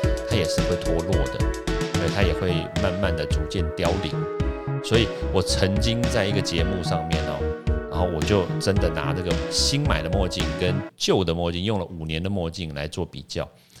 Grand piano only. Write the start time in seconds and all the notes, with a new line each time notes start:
0.03 E4 F#4 A4
0.31 E4 F#4 A4
0.58 E4 F#4 A4
0.85 E4 F#4 A4
1.13 E4 F#4 B4
1.40 E4 F#4 A4
1.67 E4 F#4 A4
1.94 E4 F#4 A4
2.22 D#4 F#4 A4
2.49 D#4 F#4 G#4
2.76 D#4 F#4 A4
3.04 D#4 F#4 B4
3.31 D#4 F#4 A4
3.58 D#4 F#4 A4
3.85 D#4 F#4 G#4
4.13 D#4 F#4 A4
4.40 C#4 D#4 E4
4.67 C#4 D#4 E4
4.94 C#4 D#4 F#4
5.22 C#4 D#4 E4
5.49 C#4 D#4 E4
5.76 C#4 D#4 F#4
6.03 C#4 D#4 F#4
6.31 C#4 D#4 E4
6.58 A#3 D#4 F#4
6.85 A#3 D#4 F#4
7.13 A#3 D#4 F#4
7.40 A#3 D#4 F#4
7.67 A#3 D#4 F#4
7.95 A#3 D#4 F#4
8.22 A#3 D#4 F#4
8.49 A#3 D#4 F#4
8.77 C#4 D#4 E4
9.04 C#4 D#4 F#4
9.31 C#4 D#4 E4
9.58 C#4 D#4 E4
9.85 C#4 D#4 E4
10.13 C#4 D#4 E4
10.40 C#4 D#4 F#4
10.67 C#4 D#4 E4